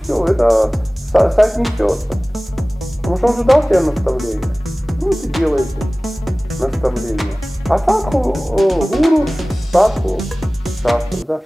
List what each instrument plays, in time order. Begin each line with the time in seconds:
0.04 sub bass F#1, open hi-hat
0.16 sub bass F#1, closed hi-hat
0.27 kick, closed hi-hat
0.39 sub bass F#1, closed hi-hat
0.50 open hi-hat
0.62 sub bass F#1, closed hi-hat
0.73 kick, closed hi-hat
0.85 sub bass F#1, closed hi-hat
0.96 sub bass F#1, open hi-hat
1.08 sub bass F#1, closed hi-hat
1.19 kick, closed hi-hat
1.31 sub bass F#1, closed hi-hat
1.43 open hi-hat
1.54 sub bass F#1, closed hi-hat
1.66 kick, clap, closed hi-hat
1.77 sub bass F#1, closed hi-hat
1.89 sub bass F#1, open hi-hat
2.00 sub bass F#1, closed hi-hat
2.12 synth arpeggio sound F#3, kick, closed hi-hat
2.24 sub bass F#1, closed hi-hat
2.35 synth arpeggio sound A3, open hi-hat
2.47 sub bass F#1, closed hi-hat
2.58 synth arpeggio sound F#3, kick, closed hi-hat
2.70 sub bass F#1, closed hi-hat
2.81 sub bass F#1, synth arpeggio sound E3, open hi-hat
2.93 sub bass F#1, closed hi-hat
3.04 synth arpeggio sound E3, kick, closed hi-hat
3.16 sub bass F#1, closed hi-hat
3.27 synth arpeggio sound A3, open hi-hat
3.39 sub bass F#1, closed hi-hat
3.50 synth arpeggio sound F#3, kick, clap, closed hi-hat
3.62 sub bass F#1, closed hi-hat
3.73 sub bass F#1, synth arpeggio sound C#4, open hi-hat
3.85 sub bass F#1, closed hi-hat
3.96 synth arpeggio sound F#3, kick, closed hi-hat
4.08 sub bass F#1, closed hi-hat
4.19 synth arpeggio sound A3, open hi-hat
4.31 sub bass F#1, closed hi-hat
4.42 synth arpeggio sound F#3, kick, closed hi-hat
4.54 sub bass F#1, closed hi-hat
4.66 sub bass F#1, synth arpeggio sound E3, open hi-hat
4.77 sub bass F#1, closed hi-hat
4.89 synth arpeggio sound E3, kick, closed hi-hat
5.01 sub bass F#1, closed hi-hat
5.12 synth arpeggio sound A3, open hi-hat
5.24 sub bass F#1, closed hi-hat
5.35 synth arpeggio sound F#3, kick, clap, closed hi-hat
5.47 sub bass F#1, closed hi-hat
5.58 sub bass F#1, synth arpeggio sound C#4, open hi-hat
5.70 sub bass F#1, closed hi-hat
5.81 synth arpeggio sound F#3, kick, closed hi-hat
5.93 sub bass F#1, closed hi-hat
6.04 synth arpeggio sound A3, open hi-hat
6.16 sub bass F#1, closed hi-hat
6.27 synth arpeggio sound F#3, kick, closed hi-hat
6.39 sub bass F#1, closed hi-hat
6.50 sub bass F#1, synth arpeggio sound E3, open hi-hat
6.62 sub bass F#1, closed hi-hat
6.73 synth arpeggio sound E3, kick, closed hi-hat
6.85 sub bass F#1, closed hi-hat
6.96 synth arpeggio sound A3, open hi-hat
7.08 sub bass F#1, closed hi-hat
7.19 synth arpeggio sound F#3, kick, clap, closed hi-hat
7.31 sub bass F#1, closed hi-hat
7.42 sub bass F#1, synth arpeggio sound C#4, open hi-hat
7.54 sub bass F#1, closed hi-hat
7.66 synth arpeggio sound F#3, kick, closed hi-hat
7.77 sub bass F#1, closed hi-hat
7.89 synth arpeggio sound A3, open hi-hat
8.00 sub bass F#1, closed hi-hat
8.12 synth arpeggio sound F#3, kick, closed hi-hat
8.24 sub bass F#1, closed hi-hat
8.35 sub bass F#1, synth arpeggio sound E3, open hi-hat
8.47 sub bass F#1, closed hi-hat
8.58 synth arpeggio sound E3, snare, closed hi-hat
8.70 sub bass F#1, snare, closed hi-hat
8.81 synth arpeggio sound G3, open hi-hat
8.93 sub bass F#1, synth arpeggio sound F#4, snare, closed hi-hat
9.04 synth arpeggio sound F#4, snare, clap, closed hi-hat
9.16 sub bass F#1, closed hi-hat
9.27 sub bass F#1, synth arpeggio sound E3, snare, open hi-hat
9.39 sub bass F#1, synth arpeggio sound F#3, snare, closed hi-hat
9.50 synth arpeggio sound F#3, kick, closed hi-hat, crash
9.62 sub bass F#1, closed hi-hat
9.73 synth arpeggio sound F#3, open hi-hat, ride
9.85 sub bass F#1, closed hi-hat
9.96 synth arpeggio sound G3, kick, closed hi-hat
10.08 sub bass F#1, closed hi-hat
10.19 sub bass F#1, synth arpeggio sound G3, open hi-hat, ride
10.31 sub bass F#1, cross-stick, closed hi-hat
10.42 synth arpeggio sound F#3, kick, closed hi-hat
10.54 sub bass F#1, closed hi-hat
10.66 synth arpeggio sound F#3, kick, open hi-hat, ride
10.77 sub bass F#1, closed hi-hat
10.89 synth arpeggio sound D4, kick, clap, closed hi-hat
11.00 sub bass F#1, closed hi-hat
11.12 sub bass F#1, synth arpeggio sound F#3, open hi-hat, ride